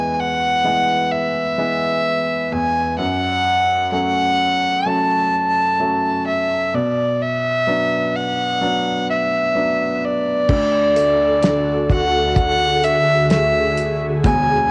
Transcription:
0.00 2.49 E2 medium
0.00 0.62 E3 soft
0.00 0.62 G#3 soft
0.00 0.62 B3 soft
0.00 0.13 G#5 medium
0.13 0.21 G#5 medium
0.19 1.13 F#5 medium
0.64 1.56 E3 soft
0.64 1.56 G#3 soft
0.64 1.56 B3 soft
1.11 2.54 E5 medium
1.58 2.49 E3 soft
1.58 2.49 G#3 soft
1.58 2.50 B3 soft
2.52 2.98 E2 medium
2.52 2.99 G#5 medium
2.98 6.70 F#2 medium
2.98 3.89 F#5 medium
3.92 4.83 F#3 soft
3.92 4.84 A3 soft
3.92 4.84 C#4 soft
3.92 4.89 F#5 medium
4.86 5.77 F#3 soft
4.86 5.78 A3 soft
4.86 5.78 C#4 soft
4.86 6.27 A5 medium
5.80 6.71 F#3 soft
5.80 6.71 A3 soft
5.80 6.72 C#4 soft
6.27 6.76 E5 medium
6.74 10.45 B2 medium
6.74 7.23 D5 medium
7.22 8.18 E5 medium
7.67 8.59 F#3 soft
7.67 8.59 B3 soft
7.67 8.59 D4 soft
8.16 9.09 F#5 medium
8.61 9.52 F#3 soft
8.61 9.53 B3 soft
8.61 9.53 D4 soft
9.10 10.06 E5 medium
9.55 10.46 F#3 soft
9.55 10.47 B3 soft
9.55 10.47 D4 soft
10.04 11.93 D5 medium
10.49 14.20 D2 medium
10.49 14.21 D2 medium
10.49 14.20 D3 medium
10.49 14.21 D3 medium
10.49 14.21 F#4 medium
10.49 12.35 A4 medium
10.49 kick loud
10.49 crash medium
10.95 12.79 A3 medium
10.95 closed hi-hat medium
11.43 13.27 D4 medium
11.43 snare loud
11.43 closed hi-hat medium
11.90 13.73 F#4 medium
11.90 12.36 F#5 medium
11.90 kick medium
11.90 closed hi-hat medium
12.36 14.70 G#4 medium
12.36 12.85 F#5 medium
12.36 kick medium
12.36 closed hi-hat medium
12.84 13.31 E5 medium
12.84 closed hi-hat medium
13.30 14.22 A3 soft
13.30 13.97 E5 medium
13.30 snare loud
13.30 closed hi-hat medium
13.77 closed hi-hat medium
14.24 14.70 E1 medium
14.24 14.70 E2 medium
14.24 14.70 E3 medium
14.24 14.70 D4 medium
14.24 14.70 G#5 loud
14.24 kick loud
14.24 closed hi-hat medium

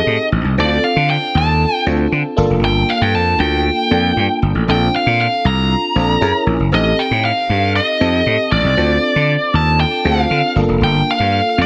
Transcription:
0.00 0.58 C4 medium
0.00 0.59 D#4 medium
0.00 0.60 G4 medium
0.00 0.60 G#4 medium
0.00 0.59 A4 medium
0.00 0.28 D#5 medium
0.07 0.16 A2 medium
0.32 0.42 A1 medium
0.44 0.55 C2 medium
0.58 0.77 D2 loud
0.58 1.44 C4 medium
0.58 1.44 D4 medium
0.58 0.64 D#4 medium
0.58 1.44 A4 medium
0.58 0.83 D5 medium
0.65 1.47 F4 medium
0.84 1.10 F5 medium
0.96 1.16 D3 medium
1.10 1.34 G5 loud
1.35 1.64 D#2 medium
1.35 1.84 A5 loud
1.86 2.06 D2 medium
1.86 2.37 C4 medium
1.86 2.35 D4 medium
1.86 2.36 F4 medium
1.86 2.36 A4 medium
2.12 2.22 D3 loud
2.37 2.47 G1 medium
2.37 3.23 A#3 loud
2.37 3.23 D4 medium
2.37 3.23 F4 medium
2.37 3.23 A4 loud
2.50 2.60 F1 medium
2.63 2.82 G1 loud
2.63 2.90 G5 loud
2.90 3.02 F5 medium
3.01 3.15 G2 medium
3.01 3.15 G5 medium
3.15 3.34 F2 medium
3.15 3.40 A5 loud
3.40 3.69 D2 medium
3.40 4.38 G5 loud
3.90 4.11 F2 medium
3.90 4.55 A#3 medium
3.90 4.55 D4 medium
3.90 4.55 F4 medium
3.90 4.55 A4 medium
4.16 4.26 G2 medium
4.42 4.52 G1 medium
4.55 4.65 A1 medium
4.68 4.87 A#1 loud
4.68 5.54 C4 medium
4.68 5.54 D4 medium
4.68 5.54 F4 medium
4.68 5.54 A4 medium
4.68 4.95 G5 medium
4.96 5.20 F5 medium
5.06 5.26 A#2 medium
5.21 5.47 F5 medium
5.45 5.74 C2 medium
5.45 6.44 A#5 loud
5.95 6.15 A#1 medium
5.95 6.21 C4 medium
5.95 6.21 D4 medium
5.95 6.22 F4 medium
5.95 6.22 A4 medium
6.21 6.31 F#2 medium
6.21 6.64 C#4 loud
6.21 6.64 E4 medium
6.21 6.64 G#4 medium
6.21 6.65 A#4 loud
6.46 6.56 A#1 medium
6.60 6.70 F#1 medium
6.72 6.92 A1 loud
6.72 7.58 C4 medium
6.72 7.58 D#4 medium
6.72 7.59 G4 medium
6.72 7.59 A4 medium
6.72 7.00 D#5 medium
6.99 7.25 G5 medium
7.11 7.30 A2 medium
7.25 7.72 F5 medium
7.49 7.79 G2 medium
7.76 8.51 D#5 loud
8.00 8.20 F2 medium
8.00 8.65 C4 medium
8.00 8.65 D#4 medium
8.00 8.65 G4 medium
8.00 8.65 A4 medium
8.26 8.36 A2 medium
8.52 8.61 A1 medium
8.52 9.57 D5 medium
8.64 8.74 C2 medium
8.77 8.97 D2 loud
8.77 9.63 C4 medium
8.77 9.63 D4 medium
8.77 9.63 F4 medium
8.77 9.64 A4 medium
9.16 9.35 D3 medium
9.54 9.83 D#2 medium
9.54 9.79 A5 loud
9.80 10.06 G5 loud
10.04 10.25 D2 medium
10.04 10.56 C4 medium
10.04 10.55 D4 medium
10.04 10.55 F4 medium
10.04 10.12 G#4 medium
10.04 10.54 F5 medium
10.12 10.56 A4 medium
10.30 10.40 D3 loud
10.56 10.66 G1 medium
10.56 11.42 A#3 medium
10.56 11.42 D4 medium
10.56 11.42 F4 medium
10.56 11.43 A4 medium
10.68 10.79 F1 medium
10.81 11.01 G1 loud
10.81 11.09 G5 loud
11.11 11.61 F5 loud
11.20 11.40 G2 medium
11.58 11.65 F2 medium
11.58 11.65 D#5 medium

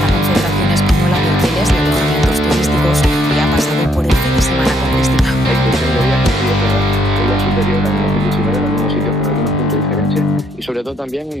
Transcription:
0.00 1.13 G2 medium
0.00 1.14 D3 medium
0.00 1.13 G3 medium
0.09 0.33 G1 medium
0.09 kick medium
0.35 0.60 G1 medium
0.35 snare loud
0.35 open hi-hat soft
0.62 0.87 G1 medium
0.89 1.14 G1 medium
0.89 kick loud
0.89 open hi-hat medium
1.15 1.41 G1 medium
1.15 1.41 G2 medium
1.15 1.41 D3 medium
1.15 1.40 G3 medium
1.42 1.67 A#1 medium
1.42 1.67 G2 medium
1.42 1.67 D3 medium
1.42 1.69 G3 medium
1.42 snare loud
1.42 open hi-hat medium
1.69 1.94 D2 medium
1.69 3.01 D3 medium
1.69 3.02 A3 medium
1.69 3.03 D4 medium
1.69 kick loud
1.96 2.21 D2 medium
1.96 open hi-hat soft
2.23 2.48 D2 medium
2.23 kick medium
2.50 2.75 D2 medium
2.50 snare medium
2.50 open hi-hat soft
2.77 3.02 D2 medium
3.03 3.28 D3 medium
3.03 3.29 D3 medium
3.03 3.29 A3 medium
3.03 3.29 D4 medium
3.03 kick medium
3.03 open hi-hat soft
3.30 3.55 D2 medium
3.30 3.83 D3 medium
3.30 3.83 A3 medium
3.30 3.82 D4 medium
3.57 3.82 D3 medium
3.57 snare loud
3.57 open hi-hat soft
3.85 4.09 D2 medium
4.10 4.36 C2 medium
4.10 5.43 C3 medium
4.10 5.44 G3 medium
4.10 5.44 C4 medium
4.10 kick loud
4.10 open hi-hat soft
4.38 4.63 C2 medium
4.38 kick medium
4.65 4.90 C2 medium
4.65 snare medium
4.65 open hi-hat soft
4.93 5.17 C2 medium
5.19 5.43 C2 medium
5.19 kick loud
5.19 open hi-hat medium
5.45 5.70 C2 medium
5.45 5.71 C3 medium
5.45 5.71 G3 medium
5.45 5.70 C4 medium
5.72 5.97 D#2 medium
5.72 6.24 C3 medium
5.72 6.25 G3 medium
5.72 6.25 C4 medium
5.72 snare loud
5.72 open hi-hat soft
5.99 6.24 C2 medium
6.25 10.33 G1 medium
6.25 10.36 G2 medium
6.25 10.39 D3 loud
6.25 10.40 G3 medium
6.25 kick medium
6.25 snare medium
6.25 crash medium

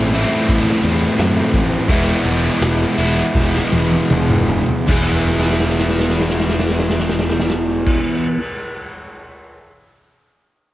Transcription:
0.00 0.23 A1 loud
0.00 0.12 A2 medium
0.00 0.16 E3 loud
0.00 0.13 A3 medium
0.00 0.13 C4 medium
0.00 0.14 E4 loud
0.15 1.88 A2 medium
0.15 1.88 E3 medium
0.15 1.88 A3 medium
0.15 1.87 C4 medium
0.15 1.91 E4 medium
0.15 ride medium
0.49 0.71 A1 medium
0.49 kick loud
0.49 ride loud
0.67 snare soft
0.83 1.05 E2 medium
0.83 ride medium
1.18 1.40 F#2 medium
1.18 snare loud
1.18 ride loud
1.53 1.76 A1 medium
1.53 kick medium
1.53 ride medium
1.88 2.11 E1 medium
1.88 2.95 E3 medium
1.88 2.96 G#3 medium
1.88 2.96 B3 medium
1.88 2.96 E4 loud
1.88 kick loud
1.88 ride loud
2.25 2.48 E1 loud
2.25 ride medium
2.61 2.84 E1 medium
2.61 snare loud
2.61 ride medium
2.97 3.21 E1 medium
2.97 4.87 E3 medium
2.97 4.87 G#3 medium
2.97 4.87 B3 medium
2.97 4.86 E4 medium
2.97 ride medium
3.35 3.58 E1 medium
3.35 kick loud
3.35 snare medium
3.54 snare medium
3.72 3.96 E1 medium
3.72 high tom medium
3.91 high tom medium
4.10 4.59 E1 loud
4.10 mid tom medium
4.29 mid tom medium
4.49 floor tom loud
4.69 floor tom medium
4.88 7.98 E1 medium
4.88 8.38 E3 medium
4.88 8.39 B3 loud
4.88 8.40 E4 loud
4.88 kick loud
4.88 crash medium
4.92 8.42 G#4 loud
5.29 snare soft
5.40 snare medium
5.50 snare medium
5.60 snare medium
5.70 snare soft
5.79 snare medium
5.89 snare medium
6.00 snare medium
6.10 snare medium
6.20 snare medium
6.30 snare medium
6.40 snare medium
6.49 snare medium
6.60 snare medium
6.70 snare medium
6.80 snare medium
6.90 snare medium
7.00 snare medium
7.09 snare medium
7.19 snare medium
7.30 snare medium
7.40 snare medium
7.50 snare medium
7.86 kick loud
7.86 crash medium

